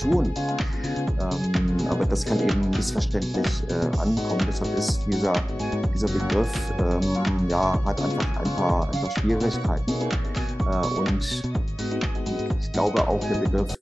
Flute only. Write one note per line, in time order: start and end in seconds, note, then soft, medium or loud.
4.41 4.55 G#5 medium
5.12 5.20 F#5 medium
5.24 5.32 F#5 medium
5.59 5.74 G#5 medium
6.31 6.98 G#5 medium
8.21 8.36 G#5 medium
8.93 9.01 F5 medium
9.05 9.13 F5 medium
9.40 9.49 F#5 medium
9.53 9.60 F#5 medium
10.36 10.50 G#5 loud
10.60 11.07 C#6 medium
12.02 12.17 G#5 medium
12.74 12.82 F#5 medium
12.86 12.94 F#5 medium
13.21 13.36 G#5 medium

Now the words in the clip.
tun. Ähm, aber das kann eben missverständlich äh, ankommen. Deshalb ist dieser, dieser Begriff, ähm, ja, hat einfach ein paar, ein paar Schwierigkeiten. Äh, und ich glaube auch der Begriff